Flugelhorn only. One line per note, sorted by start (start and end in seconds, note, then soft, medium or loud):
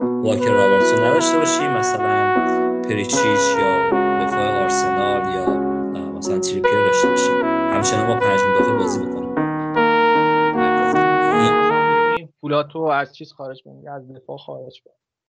0.41 1.22 B4 medium
1.20 1.61 E4 medium
1.60 1.97 F#4 medium
1.98 2.71 F#4 medium
3.16 3.55 B4 medium
3.54 3.93 A#4 medium
3.92 4.30 F#4 medium
4.31 5.83 F#4 medium
6.64 7.44 B4 medium
7.42 7.83 E4 medium
7.82 8.20 F#4 medium
8.21 8.94 B4 medium
9.77 10.50 A#4 loud
10.55 10.91 F#4 medium
10.94 11.34 F#4 medium
11.32 11.72 G#4 medium
11.70 12.17 A#4 medium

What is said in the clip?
واکر رابرتسون نداشته باشی مثلا پریشیش یا دفاع آرسنال یا مثلا تریپیر داشته باشی. همچنان با پنج مدافع بازی بکنی آره، مثلا می‌تونیم پولاتو از چیز خارج کنی از دفاع خارج کنی.